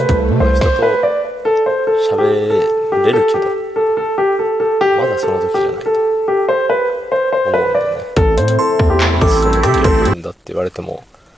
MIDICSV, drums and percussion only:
0, 0, Header, 1, 2, 480
1, 0, Start_track
1, 0, Key_signature, 0, "minor"
1, 0, Tempo, 419580
1, 1661, Time_signature, 4, 2, 24, 8
1, 11596, End_track
2, 0, Start_track
2, 0, Title_t, "Drums"
2, 101, Note_on_c, 9, 36, 87
2, 101, Note_on_c, 9, 42, 73
2, 216, Note_off_c, 9, 36, 0
2, 216, Note_off_c, 9, 42, 0
2, 702, Note_on_c, 9, 36, 114
2, 702, Note_on_c, 9, 38, 94
2, 816, Note_off_c, 9, 36, 0
2, 816, Note_off_c, 9, 38, 0
2, 9341, Note_on_c, 9, 36, 117
2, 9341, Note_on_c, 9, 42, 80
2, 9455, Note_off_c, 9, 42, 0
2, 9456, Note_off_c, 9, 36, 0
2, 9582, Note_on_c, 9, 42, 77
2, 9696, Note_off_c, 9, 42, 0
2, 9702, Note_on_c, 9, 42, 78
2, 9816, Note_off_c, 9, 42, 0
2, 10061, Note_on_c, 9, 36, 96
2, 10062, Note_on_c, 9, 37, 91
2, 10175, Note_off_c, 9, 36, 0
2, 10176, Note_off_c, 9, 37, 0
2, 10301, Note_on_c, 9, 42, 76
2, 10302, Note_on_c, 9, 39, 119
2, 10416, Note_off_c, 9, 39, 0
2, 10416, Note_off_c, 9, 42, 0
2, 10541, Note_on_c, 9, 36, 104
2, 10655, Note_off_c, 9, 36, 0
2, 10782, Note_on_c, 9, 42, 54
2, 10896, Note_off_c, 9, 42, 0
2, 10901, Note_on_c, 9, 42, 91
2, 11016, Note_off_c, 9, 42, 0
2, 11022, Note_on_c, 9, 37, 102
2, 11022, Note_on_c, 9, 42, 88
2, 11136, Note_off_c, 9, 37, 0
2, 11136, Note_off_c, 9, 42, 0
2, 11142, Note_on_c, 9, 42, 90
2, 11256, Note_off_c, 9, 42, 0
2, 11261, Note_on_c, 9, 42, 83
2, 11262, Note_on_c, 9, 36, 122
2, 11375, Note_off_c, 9, 42, 0
2, 11376, Note_off_c, 9, 36, 0
2, 11502, Note_on_c, 9, 42, 75
2, 11596, Note_off_c, 9, 42, 0
2, 11596, End_track
0, 0, End_of_file